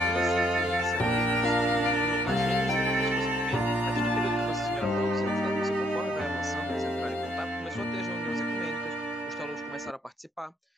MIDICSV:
0, 0, Header, 1, 5, 480
1, 0, Start_track
1, 0, Key_signature, -2, "major"
1, 0, Tempo, 846262
1, 1291, Time_signature, 6, 3, 24, 8
1, 2252, Tempo, 872093
1, 3212, Tempo, 991736
1, 3692, Tempo, 1056338
1, 5147, End_track
2, 0, Start_track
2, 0, Title_t, "Violin"
2, 0, Program_c, 0, 40
2, 0, Note_on_c, 0, 74, 97
2, 85, Note_on_c, 0, 75, 79
2, 93, Note_off_c, 0, 74, 0
2, 326, Note_on_c, 0, 77, 88
2, 334, Note_off_c, 0, 75, 0
2, 452, Note_on_c, 0, 81, 86
2, 461, Note_off_c, 0, 77, 0
2, 568, Note_on_c, 0, 79, 98
2, 576, Note_off_c, 0, 81, 0
2, 820, Note_on_c, 0, 77, 93
2, 829, Note_off_c, 0, 79, 0
2, 1051, Note_on_c, 0, 74, 89
2, 1059, Note_off_c, 0, 77, 0
2, 1283, Note_off_c, 0, 74, 0
2, 1286, Note_on_c, 0, 77, 97
2, 1525, Note_on_c, 0, 79, 80
2, 1534, Note_off_c, 0, 77, 0
2, 1769, Note_on_c, 0, 81, 83
2, 1777, Note_off_c, 0, 79, 0
2, 2003, Note_on_c, 0, 82, 89
2, 2012, Note_off_c, 0, 81, 0
2, 2246, Note_on_c, 0, 81, 82
2, 2254, Note_off_c, 0, 82, 0
2, 2477, Note_off_c, 0, 81, 0
2, 2481, Note_on_c, 0, 77, 76
2, 2720, Note_on_c, 0, 72, 74
2, 2728, Note_off_c, 0, 77, 0
2, 2965, Note_on_c, 0, 74, 59
2, 2973, Note_off_c, 0, 72, 0
2, 3209, Note_off_c, 0, 74, 0
2, 3212, Note_on_c, 0, 75, 58
2, 3451, Note_on_c, 0, 77, 67
2, 3458, Note_off_c, 0, 75, 0
2, 4163, Note_off_c, 0, 77, 0
2, 4166, Note_on_c, 0, 74, 55
2, 5147, Note_off_c, 0, 74, 0
2, 5147, End_track
3, 0, Start_track
3, 0, Title_t, "Cello"
3, 0, Program_c, 1, 42
3, 0, Note_on_c, 1, 69, 79
3, 558, Note_off_c, 1, 69, 0
3, 571, Note_on_c, 1, 70, 80
3, 1277, Note_off_c, 1, 70, 0
3, 1298, Note_on_c, 1, 69, 86
3, 2018, Note_on_c, 1, 65, 64
3, 2027, Note_off_c, 1, 69, 0
3, 2723, Note_off_c, 1, 65, 0
3, 2726, Note_on_c, 1, 67, 70
3, 3445, Note_on_c, 1, 69, 52
3, 3452, Note_off_c, 1, 67, 0
3, 3697, Note_on_c, 1, 67, 43
3, 3704, Note_off_c, 1, 69, 0
3, 3928, Note_on_c, 1, 69, 43
3, 3935, Note_off_c, 1, 67, 0
3, 4167, Note_on_c, 1, 70, 47
3, 4174, Note_off_c, 1, 69, 0
3, 5147, Note_off_c, 1, 70, 0
3, 5147, End_track
4, 0, Start_track
4, 0, Title_t, "Grand piano"
4, 0, Program_c, 2, 0
4, 0, Control_c, 2, 64, 127
4, 0, Note_on_c, 2, 41, 70
4, 81, Note_off_c, 2, 41, 0
4, 88, Note_on_c, 2, 60, 54
4, 90, Note_on_c, 2, 65, 57
4, 94, Note_on_c, 2, 69, 54
4, 548, Note_off_c, 2, 60, 0
4, 549, Note_off_c, 2, 65, 0
4, 551, Note_off_c, 2, 69, 0
4, 567, Note_on_c, 2, 34, 63
4, 582, Control_c, 2, 64, 0
4, 677, Control_c, 2, 64, 127
4, 806, Note_off_c, 2, 34, 0
4, 812, Note_on_c, 2, 62, 54
4, 815, Note_on_c, 2, 65, 52
4, 817, Note_on_c, 2, 70, 60
4, 1267, Note_off_c, 2, 62, 0
4, 1268, Note_off_c, 2, 65, 0
4, 1269, Note_off_c, 2, 70, 0
4, 1288, Note_on_c, 2, 36, 67
4, 1301, Control_c, 2, 64, 0
4, 1404, Control_c, 2, 64, 127
4, 1520, Note_off_c, 2, 36, 0
4, 1526, Note_on_c, 2, 63, 50
4, 1526, Note_on_c, 2, 69, 51
4, 1985, Note_off_c, 2, 63, 0
4, 1985, Note_off_c, 2, 69, 0
4, 2002, Note_on_c, 2, 34, 59
4, 2019, Control_c, 2, 64, 0
4, 2117, Control_c, 2, 64, 127
4, 2240, Note_off_c, 2, 34, 0
4, 2247, Note_on_c, 2, 62, 45
4, 2248, Note_on_c, 2, 58, 46
4, 2253, Note_on_c, 2, 65, 52
4, 2698, Note_off_c, 2, 58, 0
4, 2698, Note_off_c, 2, 62, 0
4, 2701, Note_off_c, 2, 65, 0
4, 2718, Note_on_c, 2, 43, 59
4, 2732, Control_c, 2, 64, 0
4, 2825, Control_c, 2, 64, 127
4, 2951, Note_off_c, 2, 43, 0
4, 2955, Note_on_c, 2, 58, 41
4, 2959, Note_on_c, 2, 63, 42
4, 2963, Note_on_c, 2, 67, 47
4, 3425, Note_off_c, 2, 58, 0
4, 3427, Note_off_c, 2, 63, 0
4, 3429, Note_off_c, 2, 67, 0
4, 3442, Note_on_c, 2, 41, 44
4, 3457, Control_c, 2, 64, 0
4, 3542, Control_c, 2, 64, 127
4, 3681, Note_off_c, 2, 41, 0
4, 3688, Note_on_c, 2, 60, 34
4, 3691, Note_on_c, 2, 63, 35
4, 3692, Note_on_c, 2, 69, 36
4, 4148, Note_off_c, 2, 60, 0
4, 4149, Note_off_c, 2, 63, 0
4, 4150, Note_off_c, 2, 69, 0
4, 4163, Note_on_c, 2, 46, 39
4, 4177, Control_c, 2, 64, 0
4, 4267, Control_c, 2, 64, 127
4, 4400, Note_off_c, 2, 46, 0
4, 4402, Note_on_c, 2, 62, 30
4, 4403, Note_on_c, 2, 58, 30
4, 4408, Note_on_c, 2, 70, 32
4, 5108, Note_off_c, 2, 58, 0
4, 5108, Note_off_c, 2, 62, 0
4, 5111, Note_off_c, 2, 70, 0
4, 5127, Note_on_c, 2, 58, 30
4, 5127, Note_on_c, 2, 62, 27
4, 5132, Note_on_c, 2, 70, 31
4, 5147, Note_off_c, 2, 58, 0
4, 5147, Note_off_c, 2, 62, 0
4, 5147, Note_off_c, 2, 70, 0
4, 5147, End_track
5, 0, Start_track
5, 0, Title_t, "Viola"
5, 0, Program_c, 3, 41
5, 0, Note_on_c, 3, 65, 67
5, 547, Note_off_c, 3, 65, 0
5, 572, Note_on_c, 3, 62, 71
5, 1290, Note_on_c, 3, 60, 65
5, 1298, Note_off_c, 3, 62, 0
5, 2010, Note_on_c, 3, 62, 58
5, 2018, Note_off_c, 3, 60, 0
5, 2719, Note_off_c, 3, 62, 0
5, 2723, Note_on_c, 3, 63, 54
5, 3445, Note_on_c, 3, 62, 46
5, 3452, Note_off_c, 3, 63, 0
5, 3686, Note_on_c, 3, 60, 43
5, 3693, Note_off_c, 3, 62, 0
5, 3919, Note_off_c, 3, 60, 0
5, 3922, Note_on_c, 3, 60, 41
5, 4161, Note_off_c, 3, 60, 0
5, 4167, Note_on_c, 3, 62, 40
5, 5147, Note_off_c, 3, 62, 0
5, 5147, End_track
0, 0, End_of_file